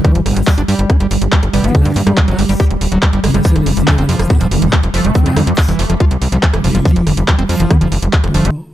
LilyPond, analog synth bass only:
\new Staff \with { instrumentName = "Analog synth bass" } { \clef bass \time 4/4 \tempo 4 = 141 r16 g,,16 g,,16 g,,16 r16 g,,16 g,16 g,,16 r16 g,,16 g,,16 g,,16 r16 g,,16 g,,16 g,,16 | r16 g,16 g,16 g,16 r16 g,,16 g,,16 g,,16 r16 d,,16 d,,16 d,,16 r16 g,,16 g,,16 g,,16 | r16 f,,16 f,,16 f,,16 r16 f,,16 f,16 f,,16 r16 f,,16 f,,16 f,,16 r16 f,,16 f,,16 f,,16 | r16 f,16 f,16 f,16 r16 f,,16 f,,16 f,,16 r16 c,16 c,16 c,16 r16 f,,16 f,,16 f,,16 |
r16 f,,16 f,,16 f,,16 r16 f,,16 f,16 f,,16 r16 f,,16 f,,16 f,,16 r16 f,,16 f,,16 f,,16 | }